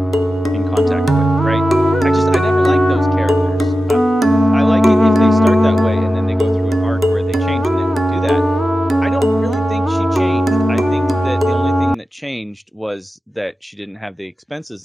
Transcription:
0.00 1.04 F#2 medium
0.13 0.31 A4 medium
0.45 0.63 D4 medium
0.77 1.11 B3 medium
0.77 0.95 A4 medium
1.07 4.05 F#2 medium
1.07 1.43 D3 medium
1.07 1.42 C#4 medium
1.40 1.96 E4 medium
1.71 1.89 F#4 medium
1.95 2.04 B4 medium
2.02 2.20 C#4 medium
2.02 2.36 A4 medium
2.34 2.52 F#4 medium
2.34 2.99 F#4 medium
2.65 3.01 D4 medium
2.98 3.59 D4 medium
3.29 3.46 A4 medium
3.60 3.77 D4 medium
3.90 4.24 B3 medium
3.90 4.08 A4 medium
4.22 7.31 F#2 medium
4.22 6.73 A3 loud
4.22 4.57 C#4 medium
4.84 5.02 F#4 medium
5.16 5.34 C#4 medium
5.47 5.65 F#4 medium
5.78 6.14 C#4 medium
6.40 6.58 A4 medium
6.72 6.90 C#4 medium
7.02 7.20 A4 medium
7.34 11.94 F#2 medium
7.34 7.52 C#4 medium
7.34 7.68 C#4 medium
7.65 7.98 E4 medium
7.65 7.83 F#4 medium
7.96 8.26 C#4 medium
7.96 8.15 C#4 medium
8.27 8.62 D4 medium
8.27 8.64 A4 medium
8.61 8.90 E4 medium
8.90 9.08 C#4 medium
8.90 9.25 C#4 medium
9.22 9.56 A3 medium
9.22 9.40 A4 medium
9.53 9.89 C#4 medium
9.53 9.88 C#4 medium
9.87 10.19 E4 medium
10.16 10.48 C#4 medium
10.16 10.34 F#4 medium
10.47 10.82 A3 medium
10.47 10.65 C#4 medium
10.78 11.15 D4 medium
10.78 10.96 F#4 medium
11.10 11.28 C#4 medium
11.14 11.44 C#4 medium
11.41 11.94 C#4 medium
11.41 11.77 A4 medium

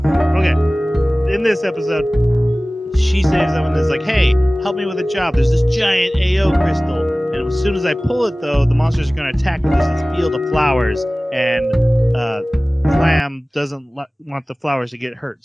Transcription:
0.00 0.11 F#4 medium
0.00 0.13 D#5 medium
0.04 3.22 D#3 medium
0.08 3.26 C#4 medium
0.08 3.28 F5 medium
0.14 0.66 D#2 loud
0.14 3.30 F#4 medium
0.20 3.32 D#5 medium
0.56 0.95 G#4 medium
0.94 1.27 C2 medium
0.94 1.70 A#4 medium
1.75 2.50 G#4 medium
1.98 muted upright bass stroke soft
2.13 2.46 A#1 medium
2.49 2.54 F4 soft
2.54 3.13 F#4 medium
2.94 3.26 C#2 medium
3.24 6.43 D#3 medium
3.24 6.46 C#4 medium
3.32 3.86 D#2 loud
3.32 6.48 F5 medium
3.36 6.50 F#4 medium
3.36 6.52 D#5 medium
3.74 3.92 A#4 loud
4.14 4.46 C2 medium
4.14 4.96 F#4 medium
4.94 5.12 G#4 medium
5.17 muted upright bass stroke soft
5.34 5.66 A#1 medium
5.34 6.09 A#4 medium
6.14 6.46 C#2 medium
6.44 9.63 D#3 medium
6.49 9.66 C#4 medium
6.49 9.69 F5 medium
6.54 7.06 D#2 loud
6.54 9.71 F#3 medium
6.60 9.73 D#5 medium
6.95 7.35 A#4 loud
7.34 7.66 C2 medium
7.34 7.93 F#4 medium
7.99 9.30 F4 medium
8.54 8.86 A#1 medium
8.94 9.13 C#2 loud
9.34 9.53 C2 medium
9.57 9.70 C#2 medium
9.64 12.83 D#3 medium
9.64 12.86 C#4 medium
9.71 10.25 D#2 loud
9.71 12.88 F5 medium
9.76 12.90 F#4 medium
9.80 12.92 D#5 medium
10.16 10.97 F#4 medium
10.53 10.86 C2 medium
10.95 11.35 C#5 medium
11.35 11.99 C5 loud
11.57 muted upright bass stroke soft
11.73 12.06 A#1 loud
11.99 12.50 A#4 medium
12.53 12.86 C#2 loud
12.84 13.20 D#3 medium
12.84 13.20 C#4 medium
12.92 13.20 D#2 loud
12.92 13.20 F5 medium
12.96 13.20 F#4 medium
12.96 13.20 D#5 medium

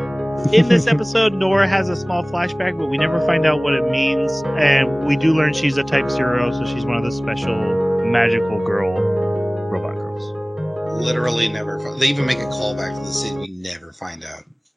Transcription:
0.00 2.97 C#2 soft
0.00 2.49 F4 soft
0.00 0.18 G#4 soft
0.00 0.73 C#5 medium
0.00 3.00 F5 soft
0.19 0.57 G#4 soft
0.38 0.70 F#4 soft
0.58 0.94 G#4 soft
0.74 1.12 C#5 soft
0.95 1.31 G#4 soft
1.13 1.51 C#5 soft
1.32 1.70 G#4 soft
1.52 3.02 G#2 soft
1.52 2.22 C#5 soft
1.71 2.05 G#4 soft
1.88 2.19 F#4 soft
2.06 2.41 G#4 soft
2.23 2.60 C#5 soft
2.42 2.78 G#4 soft
2.61 4.47 C#5 soft
2.79 3.00 G#4 soft
2.98 4.43 C#2 medium
2.98 3.70 D#5 medium
3.16 3.52 A#4 soft
3.37 3.67 G#4 soft
3.53 3.89 A#4 soft
3.71 4.05 D#5 soft
3.90 4.25 A#4 soft
4.06 5.93 D#5 soft
4.27 4.47 A#4 soft
4.44 5.91 C#2 medium
4.44 5.20 C5 medium
4.63 5.00 G#4 soft
4.84 5.13 F#4 soft
5.01 5.36 G#4 soft
5.21 5.54 C5 soft
5.37 5.71 G#4 soft
5.55 5.94 C5 soft
5.72 6.07 G#4 soft
5.91 7.45 C#2 medium
5.91 6.64 C#5 medium
6.08 6.45 G#4 soft
6.26 6.58 F#4 soft
6.46 6.82 G#4 soft
6.65 7.01 C#5 medium
6.83 7.22 G#4 soft
7.02 7.42 C#5 soft
7.23 7.45 G#4 soft
7.42 9.01 F#2 medium
7.42 8.16 C#5 medium
7.62 7.97 A#4 medium
7.80 8.13 G#4 soft
7.99 8.38 A#4 soft
8.18 8.58 C#5 soft
8.39 8.77 A#4 medium
8.59 9.01 C#5 soft
8.78 9.01 A#4 soft
8.96 12.21 G#2 soft
8.96 9.74 C5 medium
9.16 9.55 G#4 soft
9.22 10.85 D#4 soft
9.35 9.70 F#4 soft
9.56 9.94 G#4 soft
9.75 10.15 C5 soft
9.96 10.33 G#4 soft
10.16 10.55 C5 soft
10.34 10.75 G#4 soft
10.57 12.21 D#3 soft
10.57 11.37 C5 soft
10.76 11.17 G#4 soft
10.86 12.22 D#4 soft
10.99 11.33 F#4 soft
11.19 11.59 G#4 soft
11.38 11.79 C5 soft
11.60 11.99 G#4 soft
11.80 12.22 C5 soft
12.00 12.39 G#4 soft
12.19 13.46 C#2 medium
12.19 12.96 C#5 medium
12.40 12.77 G#4 soft
12.59 12.91 F#4 soft
12.78 13.14 G#4 soft
12.97 13.35 C#5 soft
13.15 13.46 G#4 soft
13.36 13.46 C#5 soft

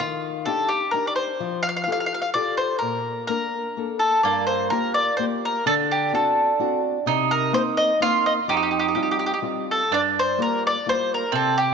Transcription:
0.00 0.45 D#3 medium
0.00 0.48 F4 medium
0.46 0.84 D4 soft
0.46 0.84 D#4 soft
0.46 0.84 G4 soft
0.46 0.68 A4 medium
0.69 0.91 G4 medium
0.91 1.31 D4 soft
0.91 1.31 D#4 soft
0.91 1.31 G4 soft
0.91 1.07 A#4 medium
1.07 1.15 D5 medium
1.16 1.60 C5 medium
1.40 1.86 F3 medium
1.63 1.68 F5 medium
1.69 1.75 F5 medium
1.77 1.83 F5 medium
1.84 2.25 F4 soft
1.84 1.91 F5 medium
1.88 2.25 G4 soft
1.88 2.25 A4 medium
1.92 1.99 F5 medium
2.00 2.05 F5 medium
2.06 2.13 F5 medium
2.14 2.20 F5 medium
2.22 2.29 F5 medium
2.34 2.72 F4 soft
2.34 2.72 G4 soft
2.34 2.73 A4 soft
2.34 2.56 D5 medium
2.57 2.78 C5 medium
2.79 3.27 A#2 medium
2.79 3.24 A#4 medium
3.27 3.67 A#3 soft
3.27 3.68 D4 soft
3.27 3.97 A#4 medium
3.27 3.68 A#4 soft
3.77 4.15 A#3 soft
3.77 4.16 D4 soft
3.77 4.16 A4 soft
3.99 4.23 A4 medium
4.23 4.70 G2 medium
4.23 5.63 A#3 medium
4.23 4.46 D5 medium
4.47 4.70 C5 medium
4.70 5.10 A#3 soft
4.70 5.10 F4 soft
4.70 5.10 G4 soft
4.70 4.94 A#4 medium
4.94 5.16 D5 medium
5.17 5.57 A#3 soft
5.17 5.57 F4 soft
5.17 5.58 G4 soft
5.17 5.24 C5 medium
5.45 5.66 A#4 medium
5.66 6.12 D3 medium
5.66 7.11 D4 medium
5.66 5.73 A4 medium
5.91 6.13 G4 medium
6.13 6.50 C4 soft
6.13 6.51 D4 soft
6.13 6.51 F#4 medium
6.13 6.80 A4 medium
6.59 6.97 C4 soft
6.59 6.97 D4 soft
6.59 6.97 F#4 medium
7.06 7.52 C3 medium
7.06 8.02 D#4 loud
7.31 7.52 A#4 medium
7.53 7.91 A#3 soft
7.53 7.91 C4 soft
7.53 7.91 D#4 medium
7.53 7.61 C5 medium
7.77 7.99 D#5 medium
8.00 8.39 A#3 soft
8.00 8.38 C4 soft
8.00 8.38 D#4 soft
8.00 8.49 F4 loud
8.00 8.24 F5 loud
8.26 8.32 D#5 medium
8.48 8.94 F2 medium
8.48 9.64 D#4 medium
8.48 8.56 G4 medium
8.57 8.62 G4 soft
8.63 8.70 G4 soft
8.71 8.78 G4 soft
8.79 8.85 G4 medium
8.88 8.94 G4 soft
8.95 9.33 G3 soft
8.95 9.34 C4 soft
8.95 9.34 F4 soft
8.95 9.01 G4 soft
9.03 9.08 G4 soft
9.11 9.16 G4 soft
9.19 9.24 G4 soft
9.26 9.31 G4 medium
9.34 9.38 G4 soft
9.42 9.81 G3 soft
9.42 9.81 C4 soft
9.42 9.81 F4 soft
9.71 9.94 A4 medium
9.91 10.37 G2 medium
9.91 11.32 D4 medium
9.91 10.00 D5 medium
10.19 10.39 C5 medium
10.38 10.76 G3 soft
10.38 10.76 A#3 soft
10.38 10.77 F4 soft
10.38 10.63 A#4 medium
10.67 10.86 D5 medium
10.86 11.23 G3 soft
10.86 11.23 A#3 soft
10.86 11.24 F4 soft
10.86 11.12 C5 medium
11.14 11.33 A#4 medium
11.32 11.73 C3 medium
11.32 11.73 C4 medium
11.32 11.56 A4 medium
11.58 11.73 G4 medium

